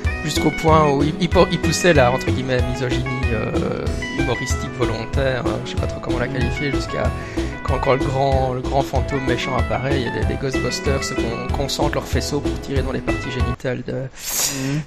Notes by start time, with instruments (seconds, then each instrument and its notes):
0.04 upright bass B1, steel-string acoustic guitar B2 F#3 B3 D#4 F#4, clean electric guitar B2 F#3 D#5, kick, open hi-hat
0.20 steel-string acoustic guitar B3 D#4 F#4, muted upright bass stroke
0.35 upright bass D#2, clean electric guitar B2 G#3 F#5, steel-string acoustic guitar F#3 B3 D#4 F#4, snare, open hi-hat
0.52 clean electric guitar B2 G#3 F#5, steel-string acoustic guitar B3 D#4 F#4, muted upright bass stroke
0.68 upright bass F#2, steel-string acoustic guitar B2 F#3 B3 D#4 F#4, clean electric guitar B2 F#3 C#5, kick, open hi-hat
0.83 steel-string acoustic guitar B3 D#4 F#4, clean electric guitar D#5, muted upright bass stroke
0.99 upright bass D#2, clean electric guitar B2 G#3, steel-string acoustic guitar F#3 B3 D#4 F#4, snare, open hi-hat
1.15 clean electric guitar B2 G#3, steel-string acoustic guitar B3 D#4 F#4, muted upright bass stroke
1.31 upright bass B1, steel-string acoustic guitar B2 F#3 B3 D#4 F#4, clean electric guitar B2 F#3 B4, kick, open hi-hat
1.47 steel-string acoustic guitar B3 D#4 F#4, muted upright bass stroke
1.62 upright bass E2, clean electric guitar B2 G#3 D#5, steel-string acoustic guitar F#3 B3 D#4 F#4, snare, open hi-hat
1.78 clean electric guitar B2 G#3 D#5, steel-string acoustic guitar B3 D#4 F#4, muted upright bass stroke
1.94 upright bass B1, steel-string acoustic guitar B2 F#3 B3 D#4 F#4, clean electric guitar B2 F#3 B4, kick, open hi-hat
2.10 steel-string acoustic guitar B3 D#4 F#4, clean electric guitar B4
2.26 upright bass F#2, clean electric guitar B2 G#3 C#5, steel-string acoustic guitar F#3 B3 D#4 F#4, snare, open hi-hat
2.42 clean electric guitar B2 G#3 B4, steel-string acoustic guitar B3 D#4 F#4, muted upright bass stroke
2.58 upright bass E1, steel-string acoustic guitar E2 B2 E3 B3 E4 G#4, clean electric guitar E2 B2 G#4, kick, open hi-hat
2.74 steel-string acoustic guitar E3 B3 E4 G#4, clean electric guitar G#4, muted upright bass stroke
2.90 upright bass A#1, clean electric guitar E2 C#3 B4, steel-string acoustic guitar E3 B3 E4 G#4, snare, open hi-hat
3.06 clean electric guitar E2 C#3 C#5, steel-string acoustic guitar E3 B3 E4 G#4, muted upright bass stroke
3.23 upright bass B1, steel-string acoustic guitar B2 F#3 B3 D#4 F#4, clean electric guitar B2 F#3 D#5, kick, open hi-hat
3.38 steel-string acoustic guitar B3 D#4 F#4, muted upright bass stroke
3.54 upright bass D#2, clean electric guitar B2 G#3, steel-string acoustic guitar F#3 B3 D#4 F#4, snare, open hi-hat
3.70 clean electric guitar B2 G#3, steel-string acoustic guitar B3 D#4 F#4, muted upright bass stroke
3.85 upright bass E1, steel-string acoustic guitar E2 B2 E3 G#3 B3 E4, clean electric guitar E2 B2, kick, crash
4.01 steel-string acoustic guitar E3 G#3 B3 E4, clean electric guitar B5
4.17 upright bass A1, clean electric guitar E2 C#3 G5, steel-string acoustic guitar E3 G#3 B3 E4, snare, open hi-hat
4.33 clean electric guitar E2 C#3 B5, steel-string acoustic guitar E3 G#3 B3 E4, muted upright bass stroke
4.50 upright bass E1, steel-string acoustic guitar E2 B2 E3 G#3 B3 E4, clean electric guitar E2 B2 E5, kick, open hi-hat
4.65 upright bass G#1, steel-string acoustic guitar E3 G#3 B3 E4, clean electric guitar D5
4.82 upright bass G#1, clean electric guitar E2 C#3 B4, steel-string acoustic guitar E3 G#3 B3 E4, snare, open hi-hat
4.97 clean electric guitar E2 C#3, steel-string acoustic guitar E3 G#3 B3 E4
5.13 upright bass A1, clean electric guitar A2 E3, steel-string acoustic guitar A2 E3 A3 C#4 E4, kick, open hi-hat
5.29 steel-string acoustic guitar A3 C#4 E4, muted upright bass stroke
5.45 upright bass C#2, clean electric guitar A2 F#3, steel-string acoustic guitar E3 A3 C#4 E4, snare, open hi-hat
5.61 clean electric guitar A2 F#3, steel-string acoustic guitar C#4 E4
5.65 steel-string acoustic guitar A3
5.77 upright bass E2, clean electric guitar A2 E3, steel-string acoustic guitar A2 E3 A3 C#4 E4, kick, open hi-hat
5.93 steel-string acoustic guitar A3 C#4 E4, muted upright bass stroke
6.08 upright bass F#1, clean electric guitar A2 F#3, steel-string acoustic guitar E3 A3 C#4 E4, snare, open hi-hat
6.24 clean electric guitar A2 F#3, steel-string acoustic guitar A3 C#4 E4, muted upright bass stroke
6.40 upright bass E1, steel-string acoustic guitar E2 B2 E3 G#3 B3 E4, clean electric guitar E2 B2 G#5, kick, open hi-hat
6.56 steel-string acoustic guitar G#3 B3 E4, clean electric guitar F#5
6.72 upright bass A1, clean electric guitar E2 C#3 E5, steel-string acoustic guitar E3 G#3 B3 E4, snare, open hi-hat
6.87 clean electric guitar E2 C#3 C#5, steel-string acoustic guitar E3 G#3 B3 E4, muted upright bass stroke
7.04 upright bass E1, steel-string acoustic guitar E2 B2 E3 G#3 B3 E4, clean electric guitar E2 B2, kick, open hi-hat
7.20 upright bass G#1, steel-string acoustic guitar E3 G#3 B3 E4
7.36 upright bass B1, clean electric guitar E2 C#3, steel-string acoustic guitar E3 G#3 B3 E4, snare, open hi-hat
7.52 clean electric guitar E2 C#3 B4, steel-string acoustic guitar E3 G#3 B3 E4, muted upright bass stroke
7.68 upright bass E1, steel-string acoustic guitar E2 B2 E3 G#3 B3 E4, clean electric guitar E2 B2 F#4, kick, open hi-hat
7.83 steel-string acoustic guitar E3 G#3 B3 E4, clean electric guitar B4
8.00 upright bass G#1, clean electric guitar E2 C#3, steel-string acoustic guitar E3 G#3 B3 E4, snare, open hi-hat
8.15 clean electric guitar E2 C#3, steel-string acoustic guitar E3 G#3 B3 E4
8.31 upright bass B1, steel-string acoustic guitar E2 B2 E3 G#3 B3 E4, clean electric guitar E2 B2, kick, open hi-hat
8.47 steel-string acoustic guitar E3 G#3 B3 E4, muted upright bass stroke
8.63 upright bass B1, clean electric guitar E2 C#3, steel-string acoustic guitar E3 G#3 B3 E4, snare
8.79 clean electric guitar E2 C#3, steel-string acoustic guitar E3 G#3 B3 E4, snare
8.95 upright bass A1, steel-string acoustic guitar A2 E3 A3 C#4 E4, clean electric guitar A2 E3, kick, open hi-hat
9.10 steel-string acoustic guitar A3 C#4 E4, clean electric guitar B4, muted upright bass stroke
9.26 upright bass C#2, clean electric guitar A2 F#3, steel-string acoustic guitar E3 A3 C#4 E4, snare, open hi-hat
9.42 clean electric guitar A2 F#3 C#5, steel-string acoustic guitar A3 C#4 E4, muted upright bass stroke
9.58 upright bass A1, steel-string acoustic guitar A2 E3 A3 C#4 E4, clean electric guitar A2 E3 E5, kick, open hi-hat
9.73 upright bass C#2, steel-string acoustic guitar A3 C#4 E4, clean electric guitar F#5
9.89 upright bass E2, clean electric guitar A2 F#3 G#5, steel-string acoustic guitar E3 A3 C#4 E4, snare, open hi-hat
10.05 clean electric guitar A2 F#3 A5, steel-string acoustic guitar A3 C#4 E4
10.22 upright bass A1, steel-string acoustic guitar A2 E3 G3 C4 E4, clean electric guitar A2 E3 G5, kick, open hi-hat
10.37 steel-string acoustic guitar G3 C4 E4
10.53 upright bass C2, clean electric guitar A2 F#3 E5, steel-string acoustic guitar E3 G3 C4 E4, snare, open hi-hat
10.69 clean electric guitar A2 F#3 B4, steel-string acoustic guitar G3 C4 E4
10.85 upright bass E2, steel-string acoustic guitar A2 E3 G3 C4 E4, clean electric guitar A2 E3 F#4, kick, open hi-hat
11.01 steel-string acoustic guitar G3 C4 E4, clean electric guitar E5
11.16 upright bass C2, clean electric guitar A2 F#3 B4, steel-string acoustic guitar E3 G3 C4 E4, snare, open hi-hat
11.32 clean electric guitar A2 F#3 F#4, steel-string acoustic guitar G3 C4 E4
11.47 upright bass E1, steel-string acoustic guitar E2 B2 E3 G#3 B3 E4, clean electric guitar E2 B2 E4, kick, open hi-hat
11.63 steel-string acoustic guitar E3 G#3 B3 E4
11.80 upright bass A1, clean electric guitar E2 C#3, steel-string acoustic guitar E3 G#3 B3 E4, snare, open hi-hat
11.96 clean electric guitar E2 C#3, steel-string acoustic guitar E3 G#3 B3 E4, muted upright bass stroke
12.13 upright bass E1, steel-string acoustic guitar E2 B2 E3 G#3 B3 E4, clean electric guitar E2 B2, kick, open hi-hat
12.28 upright bass G#1, steel-string acoustic guitar E3 G#3 B3 E4
12.43 upright bass B1, clean electric guitar E2 C#3, steel-string acoustic guitar E3 G#3 B3 E4, snare, open hi-hat
12.59 clean electric guitar E2 C#3, steel-string acoustic guitar E3 G#3 B3 E4
12.75 upright bass E1, steel-string acoustic guitar E2 B2 E3 G#3 B3 E4, clean electric guitar E2 B2, kick, open hi-hat
12.91 steel-string acoustic guitar E3 G#3 B3 E4
13.07 upright bass G#1, clean electric guitar E2 C#3 E5, steel-string acoustic guitar E3 G#3 B3 E4, snare, open hi-hat
13.23 clean electric guitar E2 C#3 B4, steel-string acoustic guitar E3 G#3 B3 E4
13.38 upright bass B1, steel-string acoustic guitar E2 B2 E3 G#3 B3 E4, clean electric guitar E2 B2 F#4, kick, open hi-hat